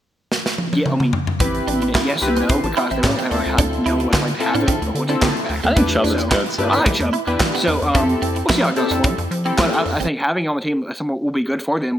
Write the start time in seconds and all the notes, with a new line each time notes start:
0.32 snare
0.46 snare
0.58 high tom
0.73 high tom
0.86 mid tom
1.00 mid tom
1.13 floor tom
1.27 floor tom
1.40 A1 C4 E4 G4 B4, kick, closed hi-hat
1.55 closed hi-hat
1.67 A1 D4, closed hi-hat
1.82 muted clean electric guitar stroke, closed hi-hat
1.95 E4, kick, snare, clap
2.10 closed hi-hat
2.22 C2 C4 E4 G4 B4, muted clean electric guitar stroke, closed hi-hat
2.36 C4, closed hi-hat
2.49 C6, muted clean electric guitar stroke, kick, closed hi-hat
2.64 A1 A5, closed hi-hat
2.77 E4 G5, closed hi-hat
2.91 A1 C4 E5, closed hi-hat
3.04 A2 D5, muted clean electric guitar stroke, kick, snare, clap
3.18 C4 C5, closed hi-hat
3.30 D2 C4 D4 E4 F4 A4, open hi-hat
3.46 C#2, closed hi-hat
3.58 D2 D4, kick, closed hi-hat
3.73 closed hi-hat
3.86 D2 E4, closed hi-hat
4.00 muted clean electric guitar stroke, closed hi-hat
4.13 D3 F4, kick, snare, clap
4.28 closed hi-hat
4.40 C4 E4 F4 A4, muted clean electric guitar stroke, closed hi-hat
4.55 A2 D4, closed hi-hat
4.68 C4, kick, closed hi-hat
4.82 D2, muted clean electric guitar stroke, closed hi-hat
4.95 D3, closed hi-hat
5.09 C4 D4 E4 F4 A4, closed hi-hat
5.22 D3 C4, kick, snare, clap
5.37 closed hi-hat
5.49 D2, muted clean electric guitar stroke, open hi-hat
5.64 D#2 A3, closed hi-hat
5.76 E2 B3 D4 E4 G4 B4, kick, closed hi-hat
5.91 closed hi-hat
6.04 E2 D4, closed hi-hat
6.18 muted clean electric guitar stroke, closed hi-hat
6.31 E4, kick, snare, clap
6.46 closed hi-hat
6.58 G2 D4 E4 G4 B4, muted clean electric guitar stroke, closed hi-hat
6.73 D4, closed hi-hat
6.86 muted clean electric guitar stroke, kick, closed hi-hat
7.00 E2, closed hi-hat
7.13 E4, closed hi-hat
7.27 E2 B3 D4 E4 G4 B4, closed hi-hat
7.40 E3, muted clean electric guitar stroke, kick, snare, clap
7.55 B3, closed hi-hat
7.67 E2 D4, open hi-hat
7.82 E2, closed hi-hat
7.94 F2 C4 D4 E4 G4 A4, kick, closed hi-hat
8.09 closed hi-hat
8.22 F2 C4, closed hi-hat
8.36 muted clean electric guitar stroke, closed hi-hat
8.49 F3 E4, kick, snare, clap
8.64 closed hi-hat
8.76 C4 E4 G4 A4, muted clean electric guitar stroke, closed hi-hat
8.91 F2 D4, closed hi-hat
9.04 C4, kick, closed hi-hat
9.18 F2, muted clean electric guitar stroke, closed hi-hat
9.31 F3, closed hi-hat
9.45 C4 E4 G4 A4, closed hi-hat
9.58 F3 A3, kick, snare, clap
9.73 closed hi-hat
9.86 F2, muted clean electric guitar stroke, open hi-hat
10.00 G#1 C4, closed hi-hat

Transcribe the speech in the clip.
Yeah, I mean, n- yes and no because they won't ever have know what it's like to have him. But once they get him back, I think Chubb is good, so I I like Chubb. So um, we'll see how it goes for him. But I, I think having him on the team somewhat will be good for them.